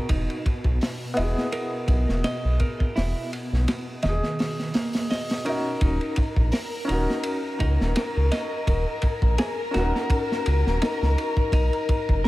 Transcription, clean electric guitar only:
0.10 D#4
1.53 A#4
2.24 D#5
2.60 A#4
2.96 E4
4.03 D#3
4.74 A#3
5.10 D#5
5.46 A#4
5.81 D#4
6.53 A#4
6.88 D#4
7.60 D#4
7.96 A#4
8.32 D#5
9.38 G#4
9.74 F#4
10.82 D#4
11.53 D#4

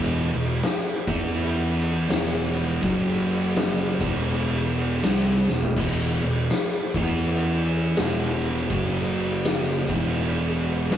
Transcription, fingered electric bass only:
Already playing: E1
0.35 E1
1.08 E2
2.11 E1
2.83 F#1
4.01 E1
5.03 C2
5.48 E1
5.76 E1
6.22 E1
6.95 E2
7.98 E1
8.70 F#1
9.89 E1
10.91 C2

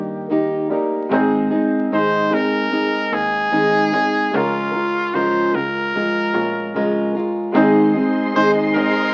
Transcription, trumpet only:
Already playing: G4
1.94 C5
2.34 A#4
3.14 G#4
4.36 F4
5.15 C5
5.55 A#4
8.36 C5
8.75 A#4

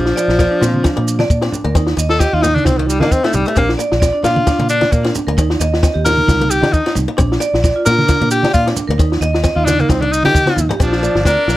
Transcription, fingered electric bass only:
Already playing: A#1
0.28 A#1
0.62 A#2
0.98 A#2
1.30 A#2
1.64 D2
1.75 D#2
1.97 D#2
2.33 D#2
2.66 C2
3.00 D#3
3.34 C2
3.57 A#1
3.92 A#1
4.23 A#2
4.59 A#2
4.92 A#2
5.27 D2
5.38 D#2
5.60 D#2
5.95 D#2
6.28 C2
6.62 D#3
6.96 C2
7.19 A#1
7.53 A#1
7.87 A#2
8.21 A#2
8.55 A#2
8.89 D2
8.99 D#2
9.21 D#2
9.56 D#2
9.89 C2
10.24 D#3
10.57 D#2
10.80 A#1
11.15 G1
11.26 D2
11.48 A#1

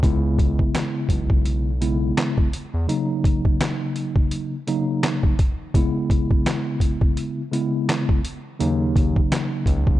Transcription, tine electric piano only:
0.03 C#3 G#3 B3 E4
1.81 C#3 G#3 B3 E4
2.88 C#3 F#3 A#3 D#4
4.67 C#3 F#3 A#3 D#4
5.75 C#3 G#3 B3 E4
7.52 C#3 G#3 B3 E4
8.59 C#3 F#3 A#3 D#4

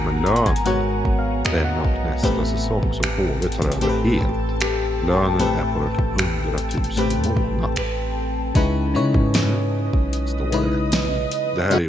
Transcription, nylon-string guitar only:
Already playing: G#3 B3 F#4 A#4
0.66 B3 F#4 A#4
1.45 B3 F#4 A#4
2.23 A3 B4
3.02 G4
3.81 C4 G4 B4
4.60 C4 G4 B4
5.39 A3 B4
6.18 G4
6.97 C4 G4 B4
7.76 C4 G4 B4
8.55 C#4
8.95 B4
9.34 D#5
11.71 C#4

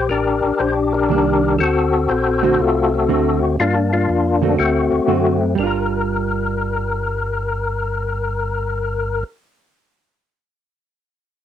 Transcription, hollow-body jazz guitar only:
1.10 D#3 G3 A#3 D4
2.43 D3 A3 C4 F#4
3.08 D3 A3 C4 F#4
4.42 D3 A3 C4 F#4
5.08 D3 A3 C4 F#4
5.55 G3
5.60 D4 F4
5.67 A#4

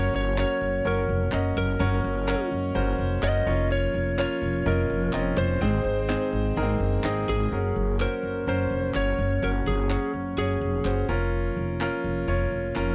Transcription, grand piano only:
Already playing: C#4 F#4 A#4 C#5
0.37 C#4 F#4 A#4 C#5
0.85 C#4 F#4 A#4 C#5
1.32 C#4 F#4 A#4 D#5
1.79 C#4 F#4 A#4 C#5
2.27 C#4 F#4 A#4 C#5
2.75 C#4 F#4 A#4 C5
3.23 C#4 F#4 A#4 D#5
3.46 C#4 F4 A#4 C#5
4.18 C#4 F4 A#4 C#5
4.66 C#4 F4 A#4 D#5
5.13 C4 F4 A#4 D#5
5.19 C#4
5.61 G#2 C4 D#4 G#4 C5
6.09 C4 D#4 G#4 C5
6.57 A#3 D#4 G#4 A#4
6.63 C4
7.04 C4 D#4 G#4 D#5
7.52 C#4 F#4 A#4
8.00 C#4 F#4 C5
8.47 C#4 F#4 A#4
8.95 C#4 F#4 C#5
9.42 C#4 F#4 C#5
9.89 C#4 F#4 C#5
10.38 C#4 F#4 C#5
10.85 C#4 F#4 C5
11.09 C#4 F4 A#4
11.81 C#4 F4 A#4
12.28 C#4 F4 C#5
12.75 C#4 F4 A#4

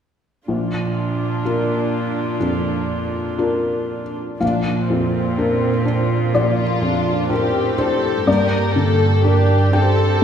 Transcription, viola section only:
0.48 D4 F4
4.41 D4 F4
4.91 C4
6.35 A#3
6.82 D4
7.31 C4 F4
7.79 G4
8.27 A#3
8.76 A#3
9.23 D4 G4
9.74 C4

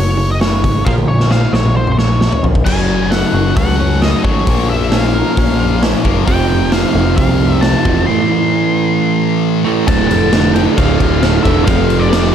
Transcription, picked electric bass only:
Already playing: F#1
0.64 G#1
0.86 A#1
1.08 A#1
1.53 A#1
2.43 A#1
2.66 F#1
3.33 F#1
3.56 C#2
4.24 G#1
4.47 A#1
5.37 A#1
6.04 F#1
6.28 F1
6.95 F1
7.18 C2
7.85 E1
9.88 D1
10.10 F1
10.78 D1
11.00 D1
11.45 E1
11.68 F1

